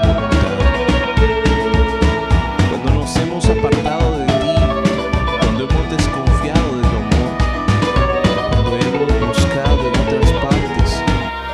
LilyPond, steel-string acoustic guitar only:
\new Staff \with { instrumentName = "Steel-string acoustic guitar" } { \time 4/4 \key e \major \tempo 4 = 212 <e, b, e gis b e'>8 <e gis b e'>8 <e, b, e gis b e'>8 <e gis b e'>8 <e gis b e'>8 <e gis b e'>8 <e, b, e gis b e'>8 <e gis b e'>8 | <a, e a cis' e'>8 <a cis' e'>8 <a, e a cis' e'>8 <a cis' e'>8 <e a cis' e'>8 <a cis' e'>8 <a, e a cis' e'>8 <a cis' e'>8 | <e, b, e gis b e'>8 <e gis b e'>8 <e, b, e gis b e'>8 <e gis b e'>8 <e gis b e'>8 <e gis b e'>8 <e, b, e gis b e'>8 <e gis b e'>8 | <a, e a cis' e'>8 <a cis' e'>8 <a, e a cis' e'>8 <a cis' e'>8 <e a cis' e'>8 <a cis' e'>8 <a, e a cis' e'>8 <a cis' e'>8 |
<a, e a cis' e'>8 <a cis' e'>8 <a, e a cis' e'>8 <a cis' e'>8 <e a cis' e'>8 <a cis' e'>8 <a, e a cis' e'>8 <a cis' e'>8 | <e, b, e gis b e'>8 <e gis b e'>8 <e, b, e gis b e'>8 <e gis b e'>8 <e gis b e'>8 <e gis b e'>8 <e, b, e gis b e'>8 <e gis b e'>8 | <e, b, e gis b e'>8 <e gis b e'>8 <e, b, e gis b e'>8 <e gis b e'>8 <e gis b e'>8 <e gis b e'>8 <e, b, e gis b e'>8 <e gis b e'>8 | <b, fis b dis' fis'>8 <b dis' fis'>8 <b, fis b dis' fis'>8 <b dis' fis'>8 <fis b dis' fis'>8 <b dis' fis'>8 <b, fis b dis' fis'>8 <b dis' fis'>8 |
<a, e a cis' e'>8 <a cis' e'>8 <a, e a cis' e'>8 <a cis' e'>8 <e a cis' e'>8 <a cis' e'>8 <a, e a cis' e'>8 <a cis' e'>8 | <e, b, e gis b e'>8 <e gis b e'>8 <e, b, e gis b e'>8 <e gis b e'>8 <e gis b e'>8 <e gis b e'>8 <e, b, e gis b e'>8 <e gis b e'>8 | }